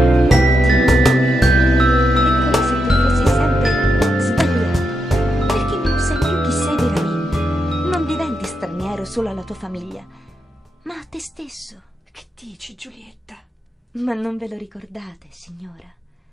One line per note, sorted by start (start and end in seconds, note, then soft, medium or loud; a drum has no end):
0.00 0.24 B1 medium
0.00 0.27 D3 medium
0.00 0.30 D3 medium
0.00 0.28 C4 medium
0.00 0.31 C4 medium
0.00 0.30 D4 medium
0.00 0.27 F4 medium
0.00 0.31 F4 medium
0.00 0.31 A4 medium
0.00 0.31 C5 medium
0.00 0.32 F5 medium
0.14 cajon slap soft
0.28 0.77 C2 loud
0.28 6.17 C3 medium
0.28 0.66 C3 medium
0.28 0.67 G3 medium
0.28 0.68 B3 medium
0.28 3.23 C4 medium
0.28 0.37 D#4 medium
0.28 3.23 E4 medium
0.28 0.68 E4 medium
0.28 3.22 G4 medium
0.28 3.23 B4 medium
0.28 3.22 B4 medium
0.28 0.69 B6 loud
0.28 cajon bass loud
0.34 3.24 E4 medium
0.34 3.24 G5 medium
0.51 cajon slap soft
0.67 1.40 C3 medium
0.67 1.41 G3 medium
0.67 1.41 B3 medium
0.67 1.42 E4 medium
0.67 1.45 A6 loud
0.67 cajon slap soft
0.88 1.01 C2 medium
0.88 cajon bass loud
1.05 1.35 C3 loud
1.05 cajon slap loud
1.27 cajon slap soft
1.41 2.86 C2 medium
1.41 2.12 C3 medium
1.41 2.14 G3 medium
1.41 2.14 B3 medium
1.41 2.15 E4 medium
1.41 1.80 G6 loud
1.41 cajon bass medium
1.62 cajon slap soft
1.79 2.15 E6 medium
1.79 cajon slap soft
1.99 cajon slap soft
2.14 2.50 C3 medium
2.14 2.50 G3 medium
2.14 2.52 B3 medium
2.14 2.52 E4 medium
2.14 2.86 E6 medium
2.14 cajon slap soft
2.37 cajon slap soft
2.52 2.87 C3 medium
2.52 2.88 G3 medium
2.52 2.89 B3 medium
2.52 2.89 E4 medium
2.52 cajon slap loud
2.74 cajon slap soft
2.88 3.19 F1 medium
2.88 3.26 C3 medium
2.88 3.24 G3 medium
2.88 3.25 B3 medium
2.88 3.26 E4 medium
2.88 3.66 F6 loud
3.10 cajon slap soft
3.25 3.72 G1 loud
3.25 3.62 G3 medium
3.25 6.20 A3 medium
3.25 3.62 C4 medium
3.25 5.06 D4 medium
3.25 3.63 F4 medium
3.25 6.20 F4 medium
3.25 5.07 G4 medium
3.25 3.63 A4 medium
3.25 5.08 A4 medium
3.25 5.08 C5 medium
3.25 cajon bass loud
3.30 5.09 F5 medium
3.47 cajon slap soft
3.63 4.36 G3 medium
3.63 4.36 C4 medium
3.63 4.37 F4 medium
3.63 4.38 A4 medium
3.63 5.48 A6 loud
3.63 cajon slap soft
3.83 3.97 G1 medium
3.83 cajon slap soft
4.00 4.30 G2 loud
4.00 cajon slap loud
4.23 cajon slap soft
4.37 4.83 F2 medium
4.37 5.10 G3 medium
4.37 5.10 C4 medium
4.37 5.11 F4 medium
4.37 5.12 A4 medium
4.37 cajon bass medium
4.58 cajon slap soft
4.74 cajon bass medium
4.74 cajon slap soft
4.94 cajon slap soft
5.11 5.70 G1 loud
5.11 5.47 G3 medium
5.11 5.47 C4 medium
5.11 6.18 D4 medium
5.11 5.48 F4 medium
5.11 6.22 G4 medium
5.11 6.22 A4 medium
5.11 5.49 A4 medium
5.11 6.23 C5 medium
5.11 6.23 F5 medium
5.11 cajon bass medium
5.32 cajon slap soft
5.42 5.48 E6 medium
5.48 5.83 G3 medium
5.48 5.84 C4 medium
5.48 5.85 F4 medium
5.48 5.85 A4 medium
5.48 5.87 D6 loud
5.48 cajon slap loud
5.69 cajon slap soft
5.84 6.14 F1 loud
5.84 6.21 G3 medium
5.84 6.21 C4 medium
5.84 6.22 F4 medium
5.84 6.22 A4 medium
5.84 6.14 G6 medium
6.06 cajon slap soft
6.16 8.75 D4 medium
6.16 6.22 F6 medium
6.21 6.68 E2 loud
6.21 8.78 D3 medium
6.21 6.55 E3 medium
6.21 8.78 G#3 medium
6.21 6.56 B3 medium
6.21 6.57 D4 medium
6.21 8.76 E4 medium
6.21 12.10 E4 medium
6.21 6.29 F4 soft
6.21 6.58 G#4 medium
6.21 8.77 B4 medium
6.21 8.78 E5 medium
6.21 6.58 E6 loud
6.21 cajon bass loud
6.28 8.80 G#4 medium
6.42 cajon slap soft
6.57 7.31 E3 medium
6.57 7.31 B3 medium
6.57 7.32 D4 medium
6.57 7.32 G#4 medium
6.57 cajon slap soft
6.62 7.30 D6 medium
6.79 6.92 E2 medium
6.79 cajon bass loud
6.95 7.25 E3 loud
6.95 cajon slap loud
7.17 cajon slap soft
7.32 8.76 E2 medium
7.32 8.06 E3 medium
7.32 8.05 B3 medium
7.32 8.06 D4 medium
7.32 8.07 G#4 medium
7.32 7.72 D6 medium
7.32 cajon bass medium
7.53 cajon slap soft
7.69 8.08 E6 medium
7.69 cajon slap medium
7.89 cajon slap soft
8.06 8.41 E3 medium
8.06 8.42 B3 medium
8.06 8.43 D4 medium
8.06 8.43 G#4 medium
8.06 8.84 E6 medium
8.06 cajon slap soft
8.26 cajon slap soft
8.42 8.80 E3 medium
8.42 8.80 B3 medium
8.42 8.81 D4 medium
8.42 8.81 G#4 medium
8.42 cajon slap loud
8.79 9.10 C2 loud
8.79 9.15 C3 medium
8.79 12.11 C3 medium
8.79 9.15 A3 medium
8.79 12.10 A3 medium
8.79 11.72 C4 medium
8.79 11.72 E4 medium
8.79 9.16 E4 medium
8.79 11.73 G4 medium
8.79 9.17 G4 medium
8.79 11.73 A4 medium
8.79 9.19 D6 medium
8.79 cajon bass loud
8.84 11.39 E5 medium
9.00 cajon slap soft
9.16 9.63 C2 loud
9.16 9.51 C3 medium
9.16 9.52 A3 medium
9.16 9.53 E4 medium
9.16 9.53 G4 medium
9.16 11.36 C6 medium
9.16 cajon slap soft
9.53 10.27 C3 medium
9.53 10.28 A3 medium
9.53 10.28 E4 medium
9.53 10.29 G4 medium
9.53 cajon slap soft
9.73 9.88 A2 medium
9.73 cajon slap soft
9.91 10.30 C3 medium
9.91 cajon slap loud
10.12 cajon slap soft
10.27 10.58 C2 medium
10.27 11.02 C3 medium
10.27 11.03 A3 medium
10.27 11.04 E4 medium
10.27 11.04 G4 medium
10.27 cajon bass medium
10.48 cajon slap soft
10.65 cajon bass medium
10.65 cajon slap soft
10.85 10.99 C3 loud
11.01 11.18 C2 medium
11.01 11.37 C3 medium
11.01 11.38 A3 medium
11.01 11.38 E4 medium
11.01 11.39 G4 medium
11.01 11.21 A5 medium
11.01 cajon bass loud
11.22 11.36 E2 medium
11.22 11.39 G5 medium
11.22 cajon slap soft
11.38 11.74 C3 medium
11.38 11.75 A3 medium
11.38 11.75 E4 medium
11.38 11.76 G4 medium
11.38 12.10 E5 medium
11.38 cajon slap loud
11.59 11.73 C2 medium
11.59 cajon slap soft
11.75 11.93 A1 medium
11.75 12.13 C3 medium
11.75 12.13 A3 medium
11.75 12.13 E4 medium
11.75 12.14 G4 medium
11.97 12.10 B1 medium